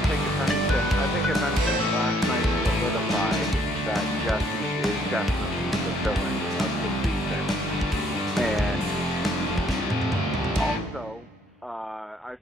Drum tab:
CC |--------------x-|----------------|----------------|----------------|
RD |----------------|----------------|----------------|----------------|
HH |o---o---o---o---|----o---o-------|o---o---o---o---|o---o---o---o---|
SD |----o-------o---|----o-------o-oo|----o-------o---|----o------oo---|
T1 |----------------|----------------|----------------|----------------|
T2 |----------------|----------------|----------------|----------------|
FT |----------------|----------------|----------------|----------------|
BD |o-----o-o-----o-|------o-o-------|o------oo-------|o------oo-------|

CC |----------------|----------------|----------------|
RD |----------------|----------------|b---------------|
HH |o---o---o---o---|o---o-----------|----------------|
SD |----o------oo---|----o---o-------|o---------------|
T1 |----------------|----------oo----|----------------|
T2 |----------------|------------o---|----------------|
FT |----------------|--------------oo|----------------|
BD |o------oo-----o-|-------oo-------|o---------------|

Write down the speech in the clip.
think if anything, I think if anything, last night solidified that Jesse is definitely the villain of the season. And also, uh, I